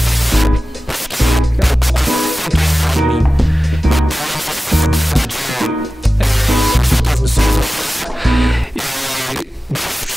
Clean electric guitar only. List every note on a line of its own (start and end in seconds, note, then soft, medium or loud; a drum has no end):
0.32 0.53 B3 medium
0.32 0.53 D#4 medium
0.32 0.53 G#4 medium
0.32 0.54 B4 medium
1.01 muted clean electric guitar stroke soft
1.19 1.41 B3 medium
1.19 1.41 D#4 medium
1.19 1.41 G#4 medium
1.19 1.42 B4 medium
2.07 2.29 B3 medium
2.07 2.29 D#4 medium
2.07 2.29 G#4 medium
2.07 2.30 B4 medium
2.96 3.17 A#3 medium
2.96 3.17 D#4 medium
2.96 3.17 F#4 loud
2.96 3.18 A#4 medium
3.84 4.05 A#3 loud
3.84 4.05 D#4 medium
3.84 4.06 F#4 medium
3.84 4.06 A#4 medium
4.53 muted clean electric guitar stroke soft
4.71 4.93 A#3 medium
4.71 4.93 D#4 medium
4.71 4.93 F#4 medium
4.71 4.94 A#4 medium
5.60 5.81 A#3 medium
5.60 5.82 D#4 medium
5.60 5.82 F#4 medium
5.60 5.82 A#4 medium
6.48 6.69 B3 medium
6.48 6.70 D#4 medium
6.48 6.70 G#4 medium
6.48 6.70 B4 loud
7.36 7.58 B3 medium
7.36 7.58 D#4 medium
7.36 7.58 G#4 medium
7.36 7.58 B4 loud
8.06 muted clean electric guitar stroke soft
8.25 8.46 B3 medium
8.25 8.46 D#4 medium
8.25 8.46 G#4 medium
8.25 8.46 B4 loud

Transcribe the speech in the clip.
e é um pouco acentuado em mim. Eu tenho uma necessidade de é, transmissões e